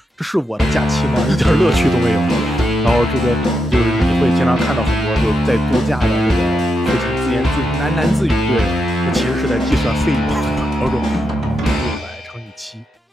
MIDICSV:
0, 0, Header, 1, 4, 480
1, 0, Start_track
1, 0, Tempo, 570342
1, 487, Time_signature, 4, 2, 24, 8
1, 10919, End_track
2, 0, Start_track
2, 0, Title_t, "Overdriven electric guitar"
2, 0, Program_c, 0, 29
2, 504, Note_on_c, 0, 62, 86
2, 505, Note_on_c, 0, 50, 87
2, 509, Note_on_c, 0, 57, 96
2, 969, Note_off_c, 0, 57, 0
2, 969, Note_off_c, 0, 62, 0
2, 970, Note_off_c, 0, 50, 0
2, 979, Note_on_c, 0, 57, 68
2, 983, Note_on_c, 0, 50, 65
2, 1166, Note_off_c, 0, 57, 0
2, 1168, Note_off_c, 0, 50, 0
2, 1216, Note_on_c, 0, 57, 81
2, 1222, Note_on_c, 0, 64, 87
2, 1226, Note_on_c, 0, 69, 93
2, 1446, Note_off_c, 0, 57, 0
2, 1449, Note_off_c, 0, 64, 0
2, 1451, Note_off_c, 0, 69, 0
2, 1451, Note_on_c, 0, 53, 97
2, 1456, Note_on_c, 0, 60, 84
2, 1458, Note_on_c, 0, 65, 101
2, 1922, Note_off_c, 0, 53, 0
2, 1926, Note_on_c, 0, 50, 90
2, 1927, Note_off_c, 0, 60, 0
2, 1927, Note_off_c, 0, 65, 0
2, 1934, Note_on_c, 0, 57, 89
2, 1935, Note_on_c, 0, 62, 97
2, 2160, Note_off_c, 0, 57, 0
2, 2162, Note_off_c, 0, 50, 0
2, 2166, Note_off_c, 0, 62, 0
2, 2170, Note_on_c, 0, 57, 76
2, 2172, Note_on_c, 0, 64, 83
2, 2178, Note_on_c, 0, 69, 93
2, 2396, Note_off_c, 0, 57, 0
2, 2405, Note_off_c, 0, 64, 0
2, 2406, Note_on_c, 0, 57, 97
2, 2408, Note_off_c, 0, 69, 0
2, 2411, Note_on_c, 0, 50, 77
2, 2412, Note_on_c, 0, 62, 98
2, 2883, Note_off_c, 0, 50, 0
2, 2883, Note_off_c, 0, 57, 0
2, 2886, Note_off_c, 0, 62, 0
2, 2894, Note_on_c, 0, 50, 60
2, 2894, Note_on_c, 0, 57, 72
2, 3086, Note_off_c, 0, 50, 0
2, 3086, Note_off_c, 0, 57, 0
2, 3134, Note_on_c, 0, 57, 86
2, 3136, Note_on_c, 0, 64, 91
2, 3138, Note_on_c, 0, 69, 87
2, 3363, Note_off_c, 0, 57, 0
2, 3364, Note_on_c, 0, 53, 89
2, 3365, Note_off_c, 0, 64, 0
2, 3366, Note_on_c, 0, 60, 89
2, 3369, Note_on_c, 0, 65, 97
2, 3370, Note_off_c, 0, 69, 0
2, 3836, Note_off_c, 0, 53, 0
2, 3836, Note_off_c, 0, 60, 0
2, 3838, Note_off_c, 0, 65, 0
2, 3839, Note_on_c, 0, 50, 89
2, 3839, Note_on_c, 0, 57, 89
2, 3842, Note_on_c, 0, 62, 101
2, 4081, Note_off_c, 0, 50, 0
2, 4081, Note_off_c, 0, 57, 0
2, 4083, Note_off_c, 0, 62, 0
2, 4093, Note_on_c, 0, 57, 91
2, 4096, Note_on_c, 0, 69, 94
2, 4097, Note_on_c, 0, 64, 85
2, 4329, Note_off_c, 0, 57, 0
2, 4330, Note_off_c, 0, 69, 0
2, 4331, Note_off_c, 0, 64, 0
2, 4332, Note_on_c, 0, 50, 87
2, 4339, Note_on_c, 0, 62, 97
2, 4341, Note_on_c, 0, 57, 89
2, 4809, Note_off_c, 0, 50, 0
2, 4813, Note_off_c, 0, 62, 0
2, 4814, Note_off_c, 0, 57, 0
2, 4824, Note_on_c, 0, 50, 67
2, 4825, Note_on_c, 0, 57, 70
2, 5014, Note_off_c, 0, 50, 0
2, 5015, Note_off_c, 0, 57, 0
2, 5057, Note_on_c, 0, 57, 83
2, 5063, Note_on_c, 0, 64, 85
2, 5064, Note_on_c, 0, 69, 88
2, 5292, Note_off_c, 0, 57, 0
2, 5295, Note_off_c, 0, 64, 0
2, 5295, Note_on_c, 0, 53, 90
2, 5296, Note_off_c, 0, 69, 0
2, 5300, Note_on_c, 0, 60, 101
2, 5302, Note_on_c, 0, 65, 99
2, 5768, Note_off_c, 0, 53, 0
2, 5772, Note_on_c, 0, 48, 94
2, 5773, Note_off_c, 0, 60, 0
2, 5775, Note_off_c, 0, 65, 0
2, 5777, Note_on_c, 0, 55, 97
2, 5783, Note_on_c, 0, 60, 98
2, 6250, Note_off_c, 0, 48, 0
2, 6253, Note_off_c, 0, 55, 0
2, 6256, Note_off_c, 0, 60, 0
2, 6259, Note_on_c, 0, 50, 90
2, 6265, Note_on_c, 0, 57, 87
2, 6270, Note_on_c, 0, 62, 99
2, 6734, Note_off_c, 0, 50, 0
2, 6737, Note_off_c, 0, 57, 0
2, 6739, Note_off_c, 0, 62, 0
2, 6743, Note_on_c, 0, 50, 60
2, 6750, Note_on_c, 0, 57, 69
2, 6935, Note_off_c, 0, 50, 0
2, 6939, Note_off_c, 0, 57, 0
2, 6980, Note_on_c, 0, 57, 80
2, 6983, Note_on_c, 0, 64, 91
2, 6985, Note_on_c, 0, 69, 106
2, 7214, Note_off_c, 0, 57, 0
2, 7215, Note_on_c, 0, 53, 90
2, 7216, Note_off_c, 0, 64, 0
2, 7216, Note_off_c, 0, 69, 0
2, 7223, Note_on_c, 0, 60, 89
2, 7224, Note_on_c, 0, 65, 104
2, 7702, Note_off_c, 0, 53, 0
2, 7702, Note_on_c, 0, 48, 94
2, 7703, Note_off_c, 0, 60, 0
2, 7703, Note_on_c, 0, 55, 92
2, 7712, Note_off_c, 0, 65, 0
2, 7712, Note_on_c, 0, 60, 90
2, 8167, Note_off_c, 0, 48, 0
2, 8170, Note_on_c, 0, 50, 74
2, 8174, Note_off_c, 0, 55, 0
2, 8179, Note_off_c, 0, 60, 0
2, 8192, Note_on_c, 0, 57, 85
2, 8208, Note_on_c, 0, 62, 96
2, 9791, Note_off_c, 0, 50, 0
2, 9794, Note_on_c, 0, 50, 79
2, 9812, Note_off_c, 0, 57, 0
2, 9815, Note_on_c, 0, 57, 94
2, 9828, Note_off_c, 0, 62, 0
2, 9832, Note_on_c, 0, 62, 104
2, 10016, Note_off_c, 0, 50, 0
2, 10027, Note_off_c, 0, 57, 0
2, 10035, Note_off_c, 0, 62, 0
2, 10919, End_track
3, 0, Start_track
3, 0, Title_t, "Picked electric bass"
3, 0, Program_c, 1, 34
3, 503, Note_on_c, 1, 38, 93
3, 943, Note_off_c, 1, 38, 0
3, 970, Note_on_c, 1, 38, 66
3, 1193, Note_off_c, 1, 38, 0
3, 1221, Note_on_c, 1, 45, 83
3, 1439, Note_off_c, 1, 45, 0
3, 1464, Note_on_c, 1, 41, 81
3, 1905, Note_off_c, 1, 41, 0
3, 1933, Note_on_c, 1, 38, 82
3, 2156, Note_off_c, 1, 38, 0
3, 2177, Note_on_c, 1, 45, 82
3, 2398, Note_off_c, 1, 45, 0
3, 2417, Note_on_c, 1, 38, 86
3, 2863, Note_off_c, 1, 38, 0
3, 2890, Note_on_c, 1, 38, 74
3, 3115, Note_off_c, 1, 38, 0
3, 3144, Note_on_c, 1, 45, 82
3, 3363, Note_off_c, 1, 45, 0
3, 3379, Note_on_c, 1, 41, 89
3, 3825, Note_off_c, 1, 41, 0
3, 3857, Note_on_c, 1, 38, 94
3, 4081, Note_off_c, 1, 38, 0
3, 4100, Note_on_c, 1, 45, 86
3, 4323, Note_off_c, 1, 45, 0
3, 4339, Note_on_c, 1, 38, 98
3, 4786, Note_off_c, 1, 38, 0
3, 4806, Note_on_c, 1, 38, 73
3, 5036, Note_off_c, 1, 38, 0
3, 5062, Note_on_c, 1, 45, 93
3, 5285, Note_off_c, 1, 45, 0
3, 5301, Note_on_c, 1, 41, 87
3, 5748, Note_off_c, 1, 41, 0
3, 5782, Note_on_c, 1, 36, 81
3, 6229, Note_off_c, 1, 36, 0
3, 6269, Note_on_c, 1, 38, 96
3, 6713, Note_off_c, 1, 38, 0
3, 6737, Note_on_c, 1, 38, 70
3, 6963, Note_off_c, 1, 38, 0
3, 6986, Note_on_c, 1, 45, 93
3, 7207, Note_off_c, 1, 45, 0
3, 7226, Note_on_c, 1, 41, 89
3, 7670, Note_off_c, 1, 41, 0
3, 7703, Note_on_c, 1, 36, 89
3, 8148, Note_off_c, 1, 36, 0
3, 8183, Note_on_c, 1, 38, 86
3, 9718, Note_off_c, 1, 38, 0
3, 9816, Note_on_c, 1, 38, 89
3, 10012, Note_off_c, 1, 38, 0
3, 10919, End_track
4, 0, Start_track
4, 0, Title_t, "Drums"
4, 504, Note_on_c, 9, 36, 92
4, 507, Note_on_c, 9, 46, 68
4, 589, Note_off_c, 9, 36, 0
4, 591, Note_off_c, 9, 46, 0
4, 747, Note_on_c, 9, 46, 57
4, 831, Note_off_c, 9, 46, 0
4, 974, Note_on_c, 9, 46, 79
4, 983, Note_on_c, 9, 38, 107
4, 1058, Note_off_c, 9, 46, 0
4, 1067, Note_off_c, 9, 38, 0
4, 1214, Note_on_c, 9, 46, 58
4, 1221, Note_on_c, 9, 36, 108
4, 1298, Note_off_c, 9, 46, 0
4, 1306, Note_off_c, 9, 36, 0
4, 1461, Note_on_c, 9, 36, 100
4, 1461, Note_on_c, 9, 46, 75
4, 1545, Note_off_c, 9, 36, 0
4, 1545, Note_off_c, 9, 46, 0
4, 1699, Note_on_c, 9, 46, 54
4, 1783, Note_off_c, 9, 46, 0
4, 1932, Note_on_c, 9, 46, 69
4, 1941, Note_on_c, 9, 38, 107
4, 2016, Note_off_c, 9, 46, 0
4, 2026, Note_off_c, 9, 38, 0
4, 2171, Note_on_c, 9, 46, 61
4, 2179, Note_on_c, 9, 36, 103
4, 2255, Note_off_c, 9, 46, 0
4, 2264, Note_off_c, 9, 36, 0
4, 2416, Note_on_c, 9, 46, 64
4, 2420, Note_on_c, 9, 36, 91
4, 2501, Note_off_c, 9, 46, 0
4, 2504, Note_off_c, 9, 36, 0
4, 2658, Note_on_c, 9, 46, 59
4, 2742, Note_off_c, 9, 46, 0
4, 2896, Note_on_c, 9, 46, 75
4, 2906, Note_on_c, 9, 38, 106
4, 2980, Note_off_c, 9, 46, 0
4, 2990, Note_off_c, 9, 38, 0
4, 3142, Note_on_c, 9, 36, 103
4, 3146, Note_on_c, 9, 46, 53
4, 3226, Note_off_c, 9, 36, 0
4, 3230, Note_off_c, 9, 46, 0
4, 3380, Note_on_c, 9, 36, 104
4, 3383, Note_on_c, 9, 46, 70
4, 3464, Note_off_c, 9, 36, 0
4, 3467, Note_off_c, 9, 46, 0
4, 3626, Note_on_c, 9, 46, 47
4, 3710, Note_off_c, 9, 46, 0
4, 3860, Note_on_c, 9, 46, 63
4, 3869, Note_on_c, 9, 38, 93
4, 3944, Note_off_c, 9, 46, 0
4, 3953, Note_off_c, 9, 38, 0
4, 4103, Note_on_c, 9, 36, 102
4, 4105, Note_on_c, 9, 46, 52
4, 4187, Note_off_c, 9, 36, 0
4, 4189, Note_off_c, 9, 46, 0
4, 4343, Note_on_c, 9, 36, 94
4, 4344, Note_on_c, 9, 46, 67
4, 4427, Note_off_c, 9, 36, 0
4, 4429, Note_off_c, 9, 46, 0
4, 4586, Note_on_c, 9, 46, 57
4, 4670, Note_off_c, 9, 46, 0
4, 4817, Note_on_c, 9, 46, 75
4, 4826, Note_on_c, 9, 38, 109
4, 4901, Note_off_c, 9, 46, 0
4, 4910, Note_off_c, 9, 38, 0
4, 5063, Note_on_c, 9, 36, 103
4, 5065, Note_on_c, 9, 46, 57
4, 5148, Note_off_c, 9, 36, 0
4, 5149, Note_off_c, 9, 46, 0
4, 5303, Note_on_c, 9, 36, 106
4, 5307, Note_on_c, 9, 46, 78
4, 5387, Note_off_c, 9, 36, 0
4, 5391, Note_off_c, 9, 46, 0
4, 5542, Note_on_c, 9, 46, 57
4, 5626, Note_off_c, 9, 46, 0
4, 5784, Note_on_c, 9, 46, 72
4, 5793, Note_on_c, 9, 38, 101
4, 5868, Note_off_c, 9, 46, 0
4, 5878, Note_off_c, 9, 38, 0
4, 6031, Note_on_c, 9, 46, 54
4, 6115, Note_off_c, 9, 46, 0
4, 6268, Note_on_c, 9, 36, 93
4, 6270, Note_on_c, 9, 46, 72
4, 6352, Note_off_c, 9, 36, 0
4, 6354, Note_off_c, 9, 46, 0
4, 6510, Note_on_c, 9, 46, 57
4, 6594, Note_off_c, 9, 46, 0
4, 6747, Note_on_c, 9, 46, 77
4, 6757, Note_on_c, 9, 38, 109
4, 6832, Note_off_c, 9, 46, 0
4, 6841, Note_off_c, 9, 38, 0
4, 6986, Note_on_c, 9, 36, 98
4, 6986, Note_on_c, 9, 46, 55
4, 7070, Note_off_c, 9, 46, 0
4, 7071, Note_off_c, 9, 36, 0
4, 7229, Note_on_c, 9, 36, 97
4, 7234, Note_on_c, 9, 46, 70
4, 7313, Note_off_c, 9, 36, 0
4, 7318, Note_off_c, 9, 46, 0
4, 7471, Note_on_c, 9, 46, 48
4, 7555, Note_off_c, 9, 46, 0
4, 7696, Note_on_c, 9, 46, 67
4, 7705, Note_on_c, 9, 38, 93
4, 7780, Note_off_c, 9, 46, 0
4, 7789, Note_off_c, 9, 38, 0
4, 7953, Note_on_c, 9, 38, 57
4, 8037, Note_off_c, 9, 38, 0
4, 8071, Note_on_c, 9, 38, 77
4, 8155, Note_off_c, 9, 38, 0
4, 8179, Note_on_c, 9, 49, 76
4, 8184, Note_on_c, 9, 36, 94
4, 8264, Note_off_c, 9, 49, 0
4, 8268, Note_off_c, 9, 36, 0
4, 8424, Note_on_c, 9, 36, 67
4, 8426, Note_on_c, 9, 49, 46
4, 8508, Note_off_c, 9, 36, 0
4, 8510, Note_off_c, 9, 49, 0
4, 8536, Note_on_c, 9, 57, 43
4, 8620, Note_off_c, 9, 57, 0
4, 8657, Note_on_c, 9, 49, 46
4, 8662, Note_on_c, 9, 36, 61
4, 8742, Note_off_c, 9, 49, 0
4, 8746, Note_off_c, 9, 36, 0
4, 8780, Note_on_c, 9, 57, 51
4, 8864, Note_off_c, 9, 57, 0
4, 8897, Note_on_c, 9, 49, 49
4, 8902, Note_on_c, 9, 36, 60
4, 8981, Note_off_c, 9, 49, 0
4, 8986, Note_off_c, 9, 36, 0
4, 9022, Note_on_c, 9, 57, 44
4, 9107, Note_off_c, 9, 57, 0
4, 9143, Note_on_c, 9, 36, 62
4, 9145, Note_on_c, 9, 49, 47
4, 9227, Note_off_c, 9, 36, 0
4, 9229, Note_off_c, 9, 49, 0
4, 9277, Note_on_c, 9, 38, 75
4, 9361, Note_off_c, 9, 38, 0
4, 9378, Note_on_c, 9, 48, 89
4, 9462, Note_off_c, 9, 48, 0
4, 9503, Note_on_c, 9, 47, 97
4, 9587, Note_off_c, 9, 47, 0
4, 9617, Note_on_c, 9, 45, 98
4, 9701, Note_off_c, 9, 45, 0
4, 9751, Note_on_c, 9, 43, 101
4, 9813, Note_on_c, 9, 36, 106
4, 9813, Note_on_c, 9, 49, 103
4, 9822, Note_on_c, 9, 38, 93
4, 9835, Note_off_c, 9, 43, 0
4, 9897, Note_off_c, 9, 36, 0
4, 9897, Note_off_c, 9, 49, 0
4, 9906, Note_off_c, 9, 38, 0
4, 10919, End_track
0, 0, End_of_file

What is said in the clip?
这是我的假期吗？一点乐趣都没有。然后就说，就是你会经常看到很多就是在度假的这个父亲自言自语，喃喃自语，对，那其实是在计算费用，然后说啊，六百乘以七，